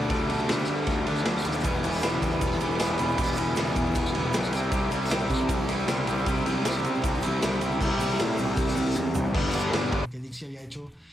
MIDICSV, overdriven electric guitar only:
0, 0, Header, 1, 2, 480
1, 0, Start_track
1, 0, Tempo, 385109
1, 125, Time_signature, 4, 2, 24, 8
1, 12538, End_track
2, 0, Start_track
2, 0, Title_t, "Overdriven electric guitar"
2, 0, Program_c, 0, 29
2, 0, Note_on_c, 0, 62, 74
2, 119, Note_on_c, 0, 50, 85
2, 129, Note_on_c, 0, 55, 88
2, 132, Note_off_c, 0, 62, 0
2, 136, Note_on_c, 0, 57, 82
2, 147, Note_on_c, 0, 62, 94
2, 348, Note_off_c, 0, 62, 0
2, 361, Note_off_c, 0, 57, 0
2, 363, Note_on_c, 0, 62, 69
2, 376, Note_on_c, 0, 57, 67
2, 384, Note_off_c, 0, 55, 0
2, 389, Note_on_c, 0, 55, 56
2, 582, Note_off_c, 0, 50, 0
2, 597, Note_on_c, 0, 50, 86
2, 601, Note_off_c, 0, 57, 0
2, 607, Note_off_c, 0, 55, 0
2, 611, Note_off_c, 0, 62, 0
2, 612, Note_on_c, 0, 55, 86
2, 616, Note_on_c, 0, 57, 84
2, 626, Note_on_c, 0, 62, 86
2, 1306, Note_off_c, 0, 62, 0
2, 1321, Note_on_c, 0, 62, 64
2, 1323, Note_off_c, 0, 57, 0
2, 1338, Note_on_c, 0, 57, 63
2, 1347, Note_off_c, 0, 55, 0
2, 1352, Note_on_c, 0, 55, 54
2, 1554, Note_off_c, 0, 50, 0
2, 1566, Note_off_c, 0, 55, 0
2, 1567, Note_off_c, 0, 57, 0
2, 1569, Note_on_c, 0, 50, 69
2, 1571, Note_on_c, 0, 55, 77
2, 1577, Note_off_c, 0, 62, 0
2, 1582, Note_on_c, 0, 57, 74
2, 1592, Note_on_c, 0, 62, 73
2, 1788, Note_off_c, 0, 62, 0
2, 1803, Note_on_c, 0, 62, 60
2, 1804, Note_off_c, 0, 57, 0
2, 1819, Note_on_c, 0, 57, 56
2, 1823, Note_off_c, 0, 55, 0
2, 1828, Note_on_c, 0, 55, 53
2, 2031, Note_off_c, 0, 62, 0
2, 2034, Note_off_c, 0, 50, 0
2, 2038, Note_on_c, 0, 52, 77
2, 2039, Note_off_c, 0, 57, 0
2, 2048, Note_off_c, 0, 55, 0
2, 2053, Note_on_c, 0, 55, 86
2, 2056, Note_on_c, 0, 59, 97
2, 2073, Note_on_c, 0, 64, 93
2, 2286, Note_off_c, 0, 64, 0
2, 2291, Note_on_c, 0, 64, 72
2, 2297, Note_off_c, 0, 59, 0
2, 2302, Note_on_c, 0, 59, 62
2, 2313, Note_off_c, 0, 55, 0
2, 2318, Note_on_c, 0, 55, 62
2, 2519, Note_off_c, 0, 52, 0
2, 2524, Note_on_c, 0, 52, 90
2, 2532, Note_off_c, 0, 55, 0
2, 2537, Note_on_c, 0, 55, 85
2, 2538, Note_off_c, 0, 59, 0
2, 2543, Note_on_c, 0, 59, 87
2, 2546, Note_off_c, 0, 64, 0
2, 2551, Note_on_c, 0, 64, 89
2, 3239, Note_off_c, 0, 59, 0
2, 3239, Note_off_c, 0, 64, 0
2, 3244, Note_on_c, 0, 64, 65
2, 3254, Note_on_c, 0, 59, 56
2, 3264, Note_off_c, 0, 55, 0
2, 3269, Note_on_c, 0, 55, 61
2, 3472, Note_off_c, 0, 52, 0
2, 3477, Note_on_c, 0, 52, 71
2, 3480, Note_off_c, 0, 59, 0
2, 3485, Note_off_c, 0, 55, 0
2, 3490, Note_on_c, 0, 55, 78
2, 3495, Note_on_c, 0, 59, 74
2, 3500, Note_off_c, 0, 64, 0
2, 3505, Note_on_c, 0, 64, 72
2, 3726, Note_off_c, 0, 64, 0
2, 3731, Note_on_c, 0, 64, 68
2, 3735, Note_off_c, 0, 59, 0
2, 3748, Note_off_c, 0, 55, 0
2, 3750, Note_on_c, 0, 59, 63
2, 3753, Note_on_c, 0, 55, 51
2, 3954, Note_off_c, 0, 52, 0
2, 3959, Note_on_c, 0, 52, 90
2, 3962, Note_off_c, 0, 59, 0
2, 3963, Note_off_c, 0, 55, 0
2, 3968, Note_on_c, 0, 55, 99
2, 3977, Note_off_c, 0, 64, 0
2, 3977, Note_on_c, 0, 59, 102
2, 3982, Note_on_c, 0, 64, 99
2, 4189, Note_off_c, 0, 64, 0
2, 4194, Note_off_c, 0, 59, 0
2, 4194, Note_on_c, 0, 64, 66
2, 4209, Note_on_c, 0, 59, 64
2, 4220, Note_off_c, 0, 55, 0
2, 4225, Note_on_c, 0, 55, 58
2, 4419, Note_off_c, 0, 52, 0
2, 4424, Note_on_c, 0, 52, 97
2, 4426, Note_off_c, 0, 59, 0
2, 4430, Note_off_c, 0, 55, 0
2, 4435, Note_on_c, 0, 55, 82
2, 4441, Note_on_c, 0, 59, 94
2, 4447, Note_off_c, 0, 64, 0
2, 4452, Note_on_c, 0, 64, 88
2, 5158, Note_off_c, 0, 59, 0
2, 5158, Note_off_c, 0, 64, 0
2, 5163, Note_on_c, 0, 64, 69
2, 5173, Note_on_c, 0, 59, 59
2, 5180, Note_off_c, 0, 55, 0
2, 5185, Note_on_c, 0, 55, 59
2, 5383, Note_off_c, 0, 52, 0
2, 5388, Note_on_c, 0, 52, 64
2, 5395, Note_off_c, 0, 59, 0
2, 5398, Note_off_c, 0, 55, 0
2, 5403, Note_on_c, 0, 55, 76
2, 5410, Note_on_c, 0, 59, 76
2, 5416, Note_off_c, 0, 64, 0
2, 5421, Note_on_c, 0, 64, 80
2, 5633, Note_off_c, 0, 64, 0
2, 5637, Note_off_c, 0, 59, 0
2, 5638, Note_on_c, 0, 64, 86
2, 5646, Note_on_c, 0, 60, 85
2, 5653, Note_off_c, 0, 55, 0
2, 5658, Note_on_c, 0, 55, 73
2, 5665, Note_off_c, 0, 52, 0
2, 5670, Note_on_c, 0, 48, 66
2, 5868, Note_off_c, 0, 48, 0
2, 5873, Note_on_c, 0, 48, 90
2, 5883, Note_off_c, 0, 55, 0
2, 5884, Note_off_c, 0, 60, 0
2, 5888, Note_on_c, 0, 55, 89
2, 5889, Note_on_c, 0, 60, 86
2, 5896, Note_off_c, 0, 64, 0
2, 5901, Note_on_c, 0, 64, 103
2, 6107, Note_off_c, 0, 64, 0
2, 6112, Note_on_c, 0, 64, 78
2, 6123, Note_off_c, 0, 60, 0
2, 6128, Note_on_c, 0, 60, 64
2, 6140, Note_off_c, 0, 55, 0
2, 6145, Note_on_c, 0, 55, 70
2, 6352, Note_off_c, 0, 48, 0
2, 6357, Note_on_c, 0, 48, 87
2, 6367, Note_off_c, 0, 55, 0
2, 6369, Note_off_c, 0, 60, 0
2, 6372, Note_on_c, 0, 55, 87
2, 6374, Note_on_c, 0, 60, 85
2, 6381, Note_off_c, 0, 64, 0
2, 6386, Note_on_c, 0, 64, 95
2, 7081, Note_off_c, 0, 64, 0
2, 7086, Note_on_c, 0, 64, 71
2, 7095, Note_off_c, 0, 60, 0
2, 7100, Note_on_c, 0, 60, 62
2, 7102, Note_off_c, 0, 55, 0
2, 7107, Note_on_c, 0, 55, 63
2, 7310, Note_off_c, 0, 48, 0
2, 7315, Note_on_c, 0, 48, 66
2, 7320, Note_off_c, 0, 55, 0
2, 7325, Note_on_c, 0, 55, 77
2, 7328, Note_off_c, 0, 60, 0
2, 7333, Note_on_c, 0, 60, 80
2, 7337, Note_off_c, 0, 64, 0
2, 7342, Note_on_c, 0, 64, 85
2, 7554, Note_off_c, 0, 64, 0
2, 7559, Note_on_c, 0, 64, 73
2, 7565, Note_off_c, 0, 60, 0
2, 7570, Note_on_c, 0, 60, 69
2, 7579, Note_off_c, 0, 55, 0
2, 7584, Note_on_c, 0, 55, 61
2, 7800, Note_off_c, 0, 48, 0
2, 7802, Note_off_c, 0, 55, 0
2, 7805, Note_on_c, 0, 48, 91
2, 7809, Note_off_c, 0, 60, 0
2, 7817, Note_on_c, 0, 55, 88
2, 7823, Note_off_c, 0, 64, 0
2, 7824, Note_on_c, 0, 60, 110
2, 7838, Note_on_c, 0, 64, 99
2, 8027, Note_off_c, 0, 64, 0
2, 8040, Note_off_c, 0, 60, 0
2, 8042, Note_on_c, 0, 64, 81
2, 8051, Note_off_c, 0, 55, 0
2, 8055, Note_on_c, 0, 60, 68
2, 8066, Note_on_c, 0, 55, 59
2, 8255, Note_off_c, 0, 48, 0
2, 8270, Note_on_c, 0, 48, 95
2, 8275, Note_off_c, 0, 55, 0
2, 8282, Note_off_c, 0, 60, 0
2, 8287, Note_off_c, 0, 64, 0
2, 8290, Note_on_c, 0, 55, 94
2, 8297, Note_on_c, 0, 60, 98
2, 8302, Note_on_c, 0, 64, 102
2, 8986, Note_off_c, 0, 64, 0
2, 9001, Note_on_c, 0, 64, 74
2, 9002, Note_off_c, 0, 60, 0
2, 9008, Note_off_c, 0, 55, 0
2, 9017, Note_on_c, 0, 60, 63
2, 9023, Note_on_c, 0, 55, 55
2, 9231, Note_off_c, 0, 48, 0
2, 9238, Note_off_c, 0, 55, 0
2, 9246, Note_on_c, 0, 48, 78
2, 9250, Note_off_c, 0, 60, 0
2, 9253, Note_on_c, 0, 55, 86
2, 9257, Note_off_c, 0, 64, 0
2, 9265, Note_on_c, 0, 60, 86
2, 9271, Note_on_c, 0, 64, 76
2, 9460, Note_off_c, 0, 64, 0
2, 9475, Note_on_c, 0, 64, 73
2, 9484, Note_off_c, 0, 60, 0
2, 9496, Note_off_c, 0, 55, 0
2, 9499, Note_on_c, 0, 60, 55
2, 9511, Note_on_c, 0, 55, 58
2, 9708, Note_off_c, 0, 64, 0
2, 9714, Note_off_c, 0, 48, 0
2, 9721, Note_off_c, 0, 60, 0
2, 9726, Note_off_c, 0, 55, 0
2, 9738, Note_on_c, 0, 48, 76
2, 9748, Note_on_c, 0, 55, 88
2, 9755, Note_on_c, 0, 60, 93
2, 9767, Note_on_c, 0, 64, 87
2, 11630, Note_off_c, 0, 55, 0
2, 11632, Note_on_c, 0, 43, 90
2, 11633, Note_off_c, 0, 48, 0
2, 11638, Note_on_c, 0, 50, 99
2, 11644, Note_off_c, 0, 60, 0
2, 11645, Note_off_c, 0, 64, 0
2, 11645, Note_on_c, 0, 55, 100
2, 11650, Note_on_c, 0, 62, 91
2, 11651, Note_on_c, 0, 59, 98
2, 11861, Note_off_c, 0, 43, 0
2, 11869, Note_off_c, 0, 50, 0
2, 11873, Note_off_c, 0, 55, 0
2, 11875, Note_off_c, 0, 59, 0
2, 11876, Note_on_c, 0, 43, 90
2, 11884, Note_off_c, 0, 62, 0
2, 11884, Note_on_c, 0, 50, 89
2, 11888, Note_on_c, 0, 55, 98
2, 11890, Note_on_c, 0, 59, 102
2, 11899, Note_on_c, 0, 62, 104
2, 12099, Note_off_c, 0, 43, 0
2, 12106, Note_off_c, 0, 50, 0
2, 12106, Note_off_c, 0, 55, 0
2, 12109, Note_off_c, 0, 59, 0
2, 12114, Note_on_c, 0, 43, 100
2, 12115, Note_off_c, 0, 62, 0
2, 12121, Note_on_c, 0, 50, 97
2, 12121, Note_on_c, 0, 55, 92
2, 12124, Note_on_c, 0, 59, 109
2, 12130, Note_on_c, 0, 62, 103
2, 12338, Note_off_c, 0, 43, 0
2, 12344, Note_off_c, 0, 50, 0
2, 12345, Note_off_c, 0, 55, 0
2, 12345, Note_off_c, 0, 59, 0
2, 12353, Note_on_c, 0, 43, 85
2, 12354, Note_off_c, 0, 62, 0
2, 12359, Note_on_c, 0, 50, 84
2, 12360, Note_on_c, 0, 55, 94
2, 12360, Note_on_c, 0, 59, 94
2, 12369, Note_on_c, 0, 62, 91
2, 12538, Note_off_c, 0, 43, 0
2, 12538, Note_off_c, 0, 50, 0
2, 12538, Note_off_c, 0, 55, 0
2, 12538, Note_off_c, 0, 59, 0
2, 12538, Note_off_c, 0, 62, 0
2, 12538, End_track
0, 0, End_of_file